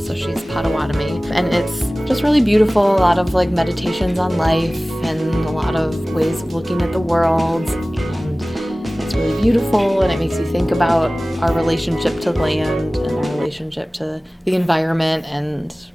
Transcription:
Already playing: A3 C#4 E4 G#4
0.06 F#1, muted clean electric guitar stroke, closed hi-hat
0.21 E4 A4 C#5, closed hi-hat
0.35 muted clean electric guitar stroke, snare
0.49 A1 E4 A4 C#5, snare, closed hi-hat
0.64 A3 C#4 E4 G#4 A4 C#5, kick, closed hi-hat
0.79 C#2, muted clean electric guitar stroke, closed hi-hat
0.93 F#1 E4 A4 C#5, kick, closed hi-hat
1.08 A3 C#4 E4 G#4, muted clean electric guitar stroke, closed hi-hat
1.23 G#1, muted clean electric guitar stroke, closed hi-hat
1.37 E4 A4 C#5, closed hi-hat
1.52 A1 E4 A4 C#5, snare
1.67 muted clean electric guitar stroke, closed hi-hat
1.81 B1 A3 C#4 D#4 F#4, muted clean electric guitar stroke, kick, closed hi-hat
1.96 D#4 A4 B4, closed hi-hat
2.10 B1 D#4 A4 B4, closed hi-hat
2.25 muted clean electric guitar stroke, snare, closed hi-hat
2.39 B1, muted clean electric guitar stroke, closed hi-hat
2.54 D#4 A4 B4, closed hi-hat
2.69 muted clean electric guitar stroke, snare
2.83 D#4 A4 B4, snare, closed hi-hat
2.97 A1 A3 C#4 D#4 F#4 A4 B4, kick, closed hi-hat
3.13 muted clean electric guitar stroke, closed hi-hat
3.27 C#2, kick, closed hi-hat
3.41 muted clean electric guitar stroke, closed hi-hat
3.56 B1 D#4 A4 B4, closed hi-hat
3.71 muted clean electric guitar stroke, closed hi-hat
3.86 C#4 D#4 F#4 A4 B4, snare
4.01 D#4 A4, muted clean electric guitar stroke, kick, closed hi-hat
4.16 F#1 G#4 C#5, muted clean electric guitar stroke, closed hi-hat
4.30 D#4 A4 B4 D#5, snare, closed hi-hat
4.45 G#1 G#3 B3 D#4 E4 F#4 B4, kick, closed hi-hat
4.53 F#4
4.60 muted clean electric guitar stroke, snare, closed hi-hat
4.74 G#1, muted clean electric guitar stroke, closed hi-hat
4.89 D#4 F#4 B4, closed hi-hat
5.04 muted clean electric guitar stroke, snare
5.18 D#4 F#4 B4, snare, closed hi-hat
5.33 A1 G#3 B3 D#4 F#4 G#4 B4, kick, closed hi-hat
5.47 muted clean electric guitar stroke, closed hi-hat
5.62 B1 D#4 F#4 B4, kick, closed hi-hat
5.77 G#3 B3 D#4 F#4, muted clean electric guitar stroke, closed hi-hat
5.91 F#1, muted clean electric guitar stroke, closed hi-hat
6.06 D#4 F#4 B4, closed hi-hat
6.21 G#1 D#4 F#4 B4, snare
6.35 muted clean electric guitar stroke, closed hi-hat
6.50 F#1, muted clean electric guitar stroke, closed hi-hat
6.64 D#4 F#4 B4, snare, closed hi-hat
6.78 E1 G#3 B3 D#4 F4 G#4 B4, kick, closed hi-hat
6.87 F#4
6.94 muted clean electric guitar stroke, closed hi-hat
7.08 E1, muted clean electric guitar stroke, closed hi-hat
7.23 D#4 G#4 B4, closed hi-hat
7.38 muted clean electric guitar stroke, snare
7.52 D#4 G#4 B4, closed hi-hat
7.66 E1 G#3 B3 D#4 F#4 G#4 B4, kick, closed hi-hat
7.81 muted clean electric guitar stroke, closed hi-hat
7.97 F#1 D#4 G#4 B4, kick, snare
8.11 muted clean electric guitar stroke, snare
8.26 E1, muted clean electric guitar stroke
8.41 D#4 G#4 B4, snare
8.55 D#4 G#4 B4, snare
8.69 G#3 B3 D#4 F#4, muted clean electric guitar stroke
8.84 G#1, muted clean electric guitar stroke, snare
8.98 D#4 G#4 B4, snare
9.13 A1 B3 C#4 D#4 G#4 C#5, kick, crash
9.29 snare, closed hi-hat
9.43 A1, muted clean electric guitar stroke, kick, closed hi-hat
9.57 B3 C#4 D#4 G#4 C#5, closed hi-hat
9.73 snare, closed hi-hat
9.86 muted clean electric guitar stroke, snare
10.01 C#2 B3 C#4 D#4 G#4 C#5, kick, open hi-hat
10.16 muted clean electric guitar stroke, closed hi-hat
10.30 E2 D#4 G#4 D#5, closed hi-hat
10.45 muted clean electric guitar stroke, closed hi-hat
10.59 B1 B3 C#4 D#4 G#4, muted clean electric guitar stroke, kick, closed hi-hat
10.74 D#4 G#4 C#5, closed hi-hat
10.89 A1 B3 C4 E4 G4, muted clean electric guitar stroke, snare, closed hi-hat
11.03 B3 C4 E4 G4 C5
11.18 F#1 E4 G4 C5, open hi-hat
11.33 muted clean electric guitar stroke, snare, closed hi-hat
11.47 G#1 B3 D#4 F#4 G#4 B4, kick, closed hi-hat
11.62 snare, closed hi-hat
11.77 G#1, muted clean electric guitar stroke, closed hi-hat
11.91 B3 D#4 F#4 G#4 B4, closed hi-hat
12.07 snare, closed hi-hat
12.21 muted clean electric guitar stroke, snare
12.35 F#1 B3 D#4 F#4 G#4 B4, kick, open hi-hat
12.50 muted clean electric guitar stroke, closed hi-hat
12.65 G#1 D#4 F#4 C#5, closed hi-hat
12.79 muted clean electric guitar stroke, closed hi-hat
12.93 F#1 B3 D#4 F#4 B4, muted clean electric guitar stroke, kick, closed hi-hat
13.09 D#4 F#4 B4, closed hi-hat
13.23 muted clean electric guitar stroke, snare, closed hi-hat
13.38 B3 D#4 F#4 G#4 B4

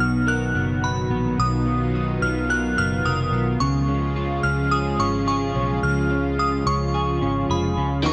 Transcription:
Already playing: B2 D#3 F#3 B3 D#4 F#4 B4
0.00 B1 B3 F6
0.27 A#4 F#6
0.55 F#1 B3
0.84 B5
1.10 A#1 B3
1.38 B1 B2 F4 D#6
1.66 B3
1.94 D#4
2.21 B1 B3 F6
2.49 A#4 F#6
2.77 F#1 B3 F6
3.05 F1 A#4 D#6
3.32 B1 B3
3.60 C#2 C#3 F3 G#3 C#6
3.88 C#4
4.16 F4
4.43 C#2 C#4 F6
4.71 G#4 D#6
4.99 G#1 C#4 C#6
5.27 G#4 C#6
5.55 B1 C#4
5.83 C#2 C#3 F6
6.10 C#4
6.38 F4 D#6
6.66 C#2 C#4 C#6
6.94 G#4
7.22 G#1 C#4
7.49 F1 G#4 B5
7.77 C#2 C#4
8.03 D#2 D#3 A#3 D#4 F4 C#6
8.08 A#4

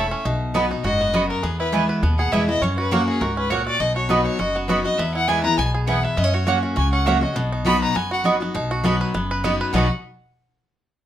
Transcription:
Already playing: E1 A2 C#4 A4 E5
0.11 C#4
0.25 B1 B2 D#4
0.54 F#3 B3 D#4 F#4 D#5 B5
0.70 D#4 F#4
0.83 F#1 G#2 F#4 D#5
1.01 B3
1.14 F#2 B3 F#4 D#5 B5
1.29 B3 A#4
1.43 E2 B3 G#4
1.59 E4 B4
1.72 E3 G#3 B3 E4 G#4 B4 G#5
1.89 B4
2.03 D#2 B2 B3
2.18 G#4 F#5
2.32 E2 E3 G#3 B3 E4 B4 E5 G#5
2.48 B3 E4 D#5
2.62 F#2 C#4 C#5
2.78 F#4 B4
2.91 F#3 A#3 C#4 F#4 A#4 C#5 F#5
3.07 F#4 G#4
3.21 C#2 G#2 F#4 A#4
3.37 C#4 B4
3.50 A#2 A#3 F#4 C#5 F#5
3.66 F#4 D5
3.80 B1 B2 D#4 D#5
3.96 F#4 C#5
4.09 F#3 B3 D#4 F#4 B4 D#5 B5
4.24 D#4 C#5
4.39 F#1 F#2 F#4 D#5
4.55 B3 F#4
4.68 F#3 B3 D#4 F#4 B4 D#5 B5
4.84 B3 D#4 F#4 D#5
4.98 E2 B3 E5
5.14 E4 F#5
5.28 E3 G#3 B3 E4 G#4 B4 G#5
5.44 B3 E4 B4 A#5
5.58 B1 B2 B3 G#5
5.74 G#4
5.87 E2 B3 E4 B4 F#5 G#5
6.04 B3 E5
6.17 F#2 B3 D#5
6.24 C#4
6.34 F#4 C#5
6.47 F#3 A#3 C#4 F#4 C#5 F#5
6.63 F#4
6.76 C#2 C#3 F#4 G#5
6.93 C#4 F#5
7.06 F#3 A#3 C#4 F#4 C#5 E5 F#5
7.21 C#4 F#4 D#5
7.36 B1 B2 B3
7.52 D#4
7.65 F#3 B3 D#4 F#4 D#5 B5
7.82 B4 A#5
7.95 F#1 F#2 B3 G#5
8.11 F#4 F#5
8.24 F#3 B3 D#4 F#4 D#5 B5
8.40 B3 D#4 F#4
8.54 B1 B2 D#4
8.71 F#4
8.84 F#3 B3 D#4 F#4 D#5 B5
9.01 B4
9.14 F#1 F#2 B3
9.31 B4
9.44 F#3 B3 D#4 F#4 D#5 B5
9.61 B4
9.73 B1 B2 F#3 B3 D#4 F#4 D#5 F#5 B5
9.78 F#4

